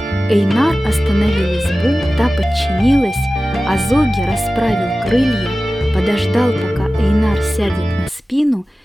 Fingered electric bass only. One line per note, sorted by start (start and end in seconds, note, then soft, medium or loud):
0.12 0.65 G2 medium
0.70 0.87 C2 medium
0.88 1.60 D2 medium
1.64 1.99 F2 medium
2.02 2.74 D2 medium
2.78 2.96 G1 medium
3.16 3.69 C2 medium
3.73 3.90 E1 medium
3.92 4.63 G1 medium
4.68 5.03 A#1 medium
5.06 5.77 A1 medium
5.81 5.99 D2 medium
6.18 6.72 G2 medium
6.75 6.93 C2 medium
6.95 7.66 D2 medium
7.69 8.05 F2 medium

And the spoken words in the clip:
Эйнар остановил избу, та подчинилась, а Зоги расправил крылья, подождал, пока Эйнар сядет на спину